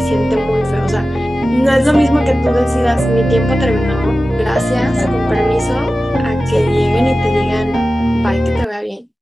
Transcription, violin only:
0, 0, Header, 1, 2, 480
1, 0, Start_track
1, 0, Tempo, 524934
1, 1290, Time_signature, 3, 2, 24, 8
1, 4653, Tempo, 532860
1, 7856, End_track
2, 0, Start_track
2, 0, Title_t, "Violin"
2, 0, Program_c, 0, 40
2, 0, Note_on_c, 0, 70, 87
2, 331, Note_on_c, 0, 68, 74
2, 345, Note_off_c, 0, 70, 0
2, 559, Note_on_c, 0, 67, 79
2, 572, Note_off_c, 0, 68, 0
2, 803, Note_on_c, 0, 65, 72
2, 816, Note_off_c, 0, 67, 0
2, 1053, Note_on_c, 0, 68, 80
2, 1067, Note_off_c, 0, 65, 0
2, 1302, Note_on_c, 0, 70, 79
2, 1316, Note_off_c, 0, 68, 0
2, 1536, Note_off_c, 0, 70, 0
2, 1549, Note_on_c, 0, 72, 80
2, 1783, Note_on_c, 0, 70, 88
2, 1797, Note_off_c, 0, 72, 0
2, 2014, Note_on_c, 0, 68, 78
2, 2028, Note_off_c, 0, 70, 0
2, 2248, Note_on_c, 0, 67, 86
2, 2261, Note_off_c, 0, 68, 0
2, 2726, Note_on_c, 0, 65, 91
2, 2739, Note_off_c, 0, 67, 0
2, 3688, Note_on_c, 0, 63, 86
2, 3702, Note_off_c, 0, 65, 0
2, 3929, Note_on_c, 0, 65, 89
2, 3943, Note_off_c, 0, 63, 0
2, 4631, Note_on_c, 0, 67, 97
2, 4645, Note_off_c, 0, 65, 0
2, 4879, Note_off_c, 0, 67, 0
2, 4885, Note_on_c, 0, 68, 86
2, 5105, Note_on_c, 0, 70, 89
2, 5118, Note_off_c, 0, 68, 0
2, 5360, Note_on_c, 0, 74, 93
2, 5373, Note_off_c, 0, 70, 0
2, 5607, Note_on_c, 0, 72, 78
2, 5620, Note_off_c, 0, 74, 0
2, 5836, Note_on_c, 0, 70, 86
2, 5849, Note_off_c, 0, 72, 0
2, 6081, Note_on_c, 0, 68, 110
2, 6094, Note_off_c, 0, 70, 0
2, 7037, Note_on_c, 0, 70, 82
2, 7050, Note_off_c, 0, 68, 0
2, 7523, Note_on_c, 0, 72, 83
2, 7536, Note_off_c, 0, 70, 0
2, 7775, Note_on_c, 0, 70, 77
2, 7788, Note_off_c, 0, 72, 0
2, 7856, Note_off_c, 0, 70, 0
2, 7856, End_track
0, 0, End_of_file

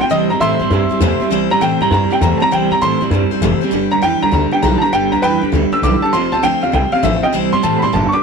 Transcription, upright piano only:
0, 0, Header, 1, 2, 480
1, 0, Start_track
1, 0, Key_signature, 0, "major"
1, 0, Tempo, 301054
1, 177, Time_signature, 4, 2, 24, 8
1, 13114, End_track
2, 0, Start_track
2, 0, Title_t, "Upright piano"
2, 0, Program_c, 0, 0
2, 18, Note_on_c, 0, 79, 101
2, 172, Note_on_c, 0, 75, 106
2, 177, Note_off_c, 0, 79, 0
2, 476, Note_off_c, 0, 75, 0
2, 481, Note_on_c, 0, 82, 82
2, 644, Note_on_c, 0, 76, 109
2, 648, Note_off_c, 0, 82, 0
2, 655, Note_on_c, 0, 84, 114
2, 2026, Note_off_c, 0, 76, 0
2, 2052, Note_off_c, 0, 84, 0
2, 2412, Note_on_c, 0, 82, 107
2, 2574, Note_off_c, 0, 82, 0
2, 2575, Note_on_c, 0, 79, 97
2, 2877, Note_off_c, 0, 79, 0
2, 2897, Note_on_c, 0, 82, 93
2, 3046, Note_off_c, 0, 82, 0
2, 3070, Note_on_c, 0, 82, 89
2, 3365, Note_off_c, 0, 82, 0
2, 3389, Note_on_c, 0, 79, 87
2, 3541, Note_on_c, 0, 82, 83
2, 3542, Note_off_c, 0, 79, 0
2, 3789, Note_on_c, 0, 81, 68
2, 3817, Note_off_c, 0, 81, 0
2, 3838, Note_off_c, 0, 82, 0
2, 3862, Note_on_c, 0, 82, 111
2, 4018, Note_off_c, 0, 82, 0
2, 4024, Note_on_c, 0, 79, 97
2, 4322, Note_off_c, 0, 79, 0
2, 4334, Note_on_c, 0, 82, 96
2, 4494, Note_off_c, 0, 82, 0
2, 4495, Note_on_c, 0, 84, 111
2, 4797, Note_off_c, 0, 84, 0
2, 6242, Note_on_c, 0, 82, 92
2, 6408, Note_off_c, 0, 82, 0
2, 6417, Note_on_c, 0, 79, 107
2, 6717, Note_off_c, 0, 79, 0
2, 6737, Note_on_c, 0, 82, 103
2, 6884, Note_off_c, 0, 82, 0
2, 6908, Note_on_c, 0, 82, 88
2, 7203, Note_off_c, 0, 82, 0
2, 7215, Note_on_c, 0, 79, 93
2, 7374, Note_off_c, 0, 79, 0
2, 7374, Note_on_c, 0, 82, 91
2, 7615, Note_on_c, 0, 81, 73
2, 7645, Note_off_c, 0, 81, 0
2, 7655, Note_off_c, 0, 82, 0
2, 7678, Note_on_c, 0, 82, 99
2, 7846, Note_off_c, 0, 82, 0
2, 7858, Note_on_c, 0, 79, 109
2, 8158, Note_off_c, 0, 79, 0
2, 8163, Note_on_c, 0, 82, 89
2, 8325, Note_on_c, 0, 71, 100
2, 8328, Note_off_c, 0, 82, 0
2, 8337, Note_on_c, 0, 79, 104
2, 8619, Note_off_c, 0, 71, 0
2, 8637, Note_off_c, 0, 79, 0
2, 9131, Note_on_c, 0, 88, 102
2, 9292, Note_off_c, 0, 88, 0
2, 9301, Note_on_c, 0, 86, 94
2, 9599, Note_off_c, 0, 86, 0
2, 9604, Note_on_c, 0, 81, 87
2, 9769, Note_off_c, 0, 81, 0
2, 9772, Note_on_c, 0, 84, 107
2, 10075, Note_off_c, 0, 84, 0
2, 10080, Note_on_c, 0, 81, 98
2, 10247, Note_off_c, 0, 81, 0
2, 10256, Note_on_c, 0, 79, 117
2, 10557, Note_off_c, 0, 79, 0
2, 10567, Note_on_c, 0, 77, 89
2, 10730, Note_off_c, 0, 77, 0
2, 10737, Note_on_c, 0, 79, 92
2, 11038, Note_off_c, 0, 79, 0
2, 11041, Note_on_c, 0, 77, 103
2, 11207, Note_off_c, 0, 77, 0
2, 11213, Note_on_c, 0, 76, 93
2, 11516, Note_off_c, 0, 76, 0
2, 11529, Note_on_c, 0, 75, 87
2, 11533, Note_on_c, 0, 79, 93
2, 11685, Note_off_c, 0, 75, 0
2, 11693, Note_off_c, 0, 79, 0
2, 11999, Note_on_c, 0, 84, 109
2, 12167, Note_off_c, 0, 84, 0
2, 12168, Note_on_c, 0, 81, 96
2, 12415, Note_on_c, 0, 83, 72
2, 12445, Note_off_c, 0, 83, 0
2, 12473, Note_off_c, 0, 81, 0
2, 12481, Note_on_c, 0, 84, 98
2, 12647, Note_off_c, 0, 84, 0
2, 12648, Note_on_c, 0, 81, 91
2, 12893, Note_on_c, 0, 85, 74
2, 12924, Note_off_c, 0, 85, 0
2, 12953, Note_off_c, 0, 81, 0
2, 12968, Note_on_c, 0, 86, 98
2, 13114, Note_off_c, 0, 86, 0
2, 13114, End_track
0, 0, End_of_file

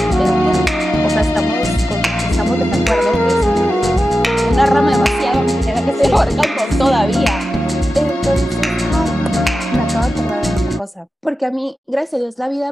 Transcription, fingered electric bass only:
0, 0, Header, 1, 2, 480
1, 0, Start_track
1, 0, Key_signature, -6, "minor"
1, 0, Tempo, 550459
1, 98, Time_signature, 4, 2, 24, 8
1, 9425, End_track
2, 0, Start_track
2, 0, Title_t, "Fingered electric bass"
2, 0, Program_c, 0, 33
2, 95, Note_on_c, 0, 39, 89
2, 425, Note_off_c, 0, 39, 0
2, 458, Note_on_c, 0, 39, 70
2, 557, Note_off_c, 0, 39, 0
2, 816, Note_on_c, 0, 39, 91
2, 1145, Note_off_c, 0, 39, 0
2, 1179, Note_on_c, 0, 39, 93
2, 1277, Note_off_c, 0, 39, 0
2, 1423, Note_on_c, 0, 34, 88
2, 1619, Note_off_c, 0, 34, 0
2, 1656, Note_on_c, 0, 34, 85
2, 1984, Note_off_c, 0, 34, 0
2, 2014, Note_on_c, 0, 41, 89
2, 2345, Note_off_c, 0, 41, 0
2, 2377, Note_on_c, 0, 41, 72
2, 2476, Note_off_c, 0, 41, 0
2, 2733, Note_on_c, 0, 41, 94
2, 3064, Note_off_c, 0, 41, 0
2, 3097, Note_on_c, 0, 41, 92
2, 3196, Note_off_c, 0, 41, 0
2, 3337, Note_on_c, 0, 29, 84
2, 3536, Note_off_c, 0, 29, 0
2, 3576, Note_on_c, 0, 35, 80
2, 3903, Note_off_c, 0, 35, 0
2, 3931, Note_on_c, 0, 41, 91
2, 4263, Note_off_c, 0, 41, 0
2, 4299, Note_on_c, 0, 41, 72
2, 4397, Note_off_c, 0, 41, 0
2, 4655, Note_on_c, 0, 41, 99
2, 4985, Note_off_c, 0, 41, 0
2, 5014, Note_on_c, 0, 41, 96
2, 5114, Note_off_c, 0, 41, 0
2, 5256, Note_on_c, 0, 29, 81
2, 5502, Note_on_c, 0, 39, 95
2, 5515, Note_off_c, 0, 29, 0
2, 5599, Note_off_c, 0, 39, 0
2, 5853, Note_on_c, 0, 39, 84
2, 6184, Note_off_c, 0, 39, 0
2, 6215, Note_on_c, 0, 39, 72
2, 6315, Note_off_c, 0, 39, 0
2, 6573, Note_on_c, 0, 39, 101
2, 6904, Note_off_c, 0, 39, 0
2, 6932, Note_on_c, 0, 39, 89
2, 7034, Note_off_c, 0, 39, 0
2, 7172, Note_on_c, 0, 34, 82
2, 7374, Note_off_c, 0, 34, 0
2, 7414, Note_on_c, 0, 34, 86
2, 7743, Note_off_c, 0, 34, 0
2, 7775, Note_on_c, 0, 39, 92
2, 8105, Note_off_c, 0, 39, 0
2, 8135, Note_on_c, 0, 39, 76
2, 8235, Note_off_c, 0, 39, 0
2, 8493, Note_on_c, 0, 39, 95
2, 8824, Note_off_c, 0, 39, 0
2, 8853, Note_on_c, 0, 39, 96
2, 8954, Note_off_c, 0, 39, 0
2, 9092, Note_on_c, 0, 34, 88
2, 9294, Note_off_c, 0, 34, 0
2, 9332, Note_on_c, 0, 34, 94
2, 9425, Note_off_c, 0, 34, 0
2, 9425, End_track
0, 0, End_of_file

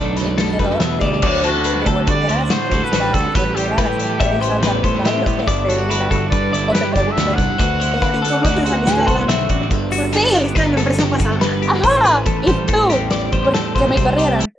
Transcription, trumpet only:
0, 0, Header, 1, 2, 480
1, 0, Start_track
1, 0, Key_signature, 1, "major"
1, 0, Tempo, 424628
1, 1386, Time_signature, 5, 2, 24, 8
1, 16341, End_track
2, 0, Start_track
2, 0, Title_t, "Trumpet"
2, 0, Program_c, 0, 56
2, 1646, Note_on_c, 0, 66, 86
2, 2083, Note_off_c, 0, 66, 0
2, 2371, Note_on_c, 0, 74, 101
2, 2756, Note_off_c, 0, 74, 0
2, 2756, Note_on_c, 0, 74, 65
2, 2841, Note_on_c, 0, 72, 99
2, 2858, Note_off_c, 0, 74, 0
2, 3210, Note_on_c, 0, 71, 98
2, 3227, Note_off_c, 0, 72, 0
2, 3542, Note_on_c, 0, 69, 91
2, 3559, Note_off_c, 0, 71, 0
2, 3783, Note_on_c, 0, 71, 99
2, 3800, Note_off_c, 0, 69, 0
2, 4016, Note_on_c, 0, 67, 83
2, 4033, Note_off_c, 0, 71, 0
2, 5456, Note_off_c, 0, 67, 0
2, 6413, Note_on_c, 0, 66, 84
2, 7089, Note_off_c, 0, 66, 0
2, 7116, Note_on_c, 0, 74, 87
2, 7571, Note_off_c, 0, 74, 0
2, 7586, Note_on_c, 0, 71, 85
2, 7828, Note_on_c, 0, 74, 92
2, 7845, Note_off_c, 0, 71, 0
2, 8044, Note_on_c, 0, 76, 93
2, 8061, Note_off_c, 0, 74, 0
2, 8298, Note_on_c, 0, 78, 103
2, 8315, Note_off_c, 0, 76, 0
2, 10475, Note_off_c, 0, 78, 0
2, 16341, End_track
0, 0, End_of_file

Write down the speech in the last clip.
el miedo de, de volver a las entrevistas, volver a las empresas, dar tu cara y lo que te digan o te pregunten. ¿Y em, cómo te saliste de la... ¿Por qué saliste de la empresa pasada? Ajá, ¿y tú? Porque me corrieron.